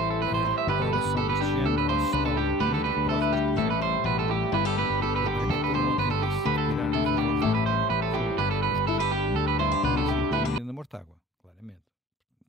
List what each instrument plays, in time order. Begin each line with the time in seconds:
Already playing: fingered electric bass A1, steel-string acoustic guitar A2 E3 G3 C4 G4
0.11 clean electric guitar A4
0.22 steel-string acoustic guitar C4, clean electric guitar B4
0.32 fingered electric bass A1, clean electric guitar C5
0.45 steel-string acoustic guitar E3 G4
0.58 clean electric guitar E5
0.67 fingered electric bass G1, steel-string acoustic guitar G2 G4, clean electric guitar B4
0.82 clean electric guitar A4
0.93 steel-string acoustic guitar B3, clean electric guitar B4
1.05 fingered electric bass G1
1.17 steel-string acoustic guitar G4, clean electric guitar A4
1.29 clean electric guitar B4
1.41 steel-string acoustic guitar D4, clean electric guitar G4
1.64 fingered electric bass D2, clean electric guitar A4
1.78 clean electric guitar B4
1.89 steel-string acoustic guitar G2 G4, clean electric guitar C5
2.13 fingered electric bass C#2, steel-string acoustic guitar D4, clean electric guitar B4
2.25 clean electric guitar A4
2.37 clean electric guitar G4, steel-string acoustic guitar G4
2.60 fingered electric bass D2, steel-string acoustic guitar D3 G3 D4 G4, clean electric guitar B4
2.74 clean electric guitar A4
2.84 steel-string acoustic guitar D4, clean electric guitar B4
2.97 fingered electric bass D2
3.09 steel-string acoustic guitar E4, clean electric guitar A4
3.22 clean electric guitar B4
3.33 steel-string acoustic guitar G3 G4, clean electric guitar G4
3.56 fingered electric bass A1, steel-string acoustic guitar A2 G4, clean electric guitar A4
3.70 clean electric guitar B4
3.82 steel-string acoustic guitar G3, clean electric guitar C5
4.04 fingered electric bass A1, steel-string acoustic guitar B2, clean electric guitar B4
4.19 clean electric guitar A4
4.28 steel-string acoustic guitar A2, clean electric guitar G4
4.52 fingered electric bass G1, steel-string acoustic guitar G2 E4, clean electric guitar B4
4.65 steel-string acoustic guitar G4, clean electric guitar A4
4.78 steel-string acoustic guitar B3, clean electric guitar B4
4.90 fingered electric bass G1
5.02 steel-string acoustic guitar G4, clean electric guitar A4
5.16 clean electric guitar B4
5.26 steel-string acoustic guitar D3, clean electric guitar G4, muted steel-string acoustic guitar stroke
5.39 steel-string acoustic guitar D4
5.49 fingered electric bass D2, clean electric guitar A4
5.64 clean electric guitar B4
5.74 steel-string acoustic guitar G2 G4, clean electric guitar C5
5.98 fingered electric bass G1, steel-string acoustic guitar B3, clean electric guitar B4
6.10 clean electric guitar A4, muted steel-string acoustic guitar stroke
6.22 clean electric guitar G4, steel-string acoustic guitar G4
6.45 fingered electric bass D2, steel-string acoustic guitar D3 G4, clean electric guitar B4
6.58 clean electric guitar A4
6.71 steel-string acoustic guitar D4
6.82 fingered electric bass D2
6.93 steel-string acoustic guitar C3, clean electric guitar A4
7.06 clean electric guitar B4
7.17 steel-string acoustic guitar B2, clean electric guitar G4
7.42 fingered electric bass A1, steel-string acoustic guitar A2 G4, clean electric guitar A4
7.55 clean electric guitar B4
7.66 steel-string acoustic guitar G3, clean electric guitar C5
7.90 fingered electric bass A1, clean electric guitar B4
8.02 clean electric guitar A4
8.14 steel-string acoustic guitar E3 C4, clean electric guitar G4
8.38 fingered electric bass G1, steel-string acoustic guitar G2 G4, clean electric guitar B4
8.51 clean electric guitar A4
8.63 clean electric guitar B4
8.74 fingered electric bass G1
8.87 steel-string acoustic guitar E4, clean electric guitar A4
8.99 steel-string acoustic guitar G4, clean electric guitar B4
9.12 steel-string acoustic guitar D4, clean electric guitar G4
9.34 fingered electric bass D2, clean electric guitar A4
9.48 clean electric guitar B4
9.59 steel-string acoustic guitar G2 E4, clean electric guitar C5
9.71 steel-string acoustic guitar G4
9.83 fingered electric bass C#2, steel-string acoustic guitar B2, clean electric guitar B4
9.97 clean electric guitar A4
10.08 steel-string acoustic guitar C3, clean electric guitar G4
10.31 fingered electric bass D2, steel-string acoustic guitar D3 E4, clean electric guitar B4
10.45 steel-string acoustic guitar G4, muted clean electric guitar stroke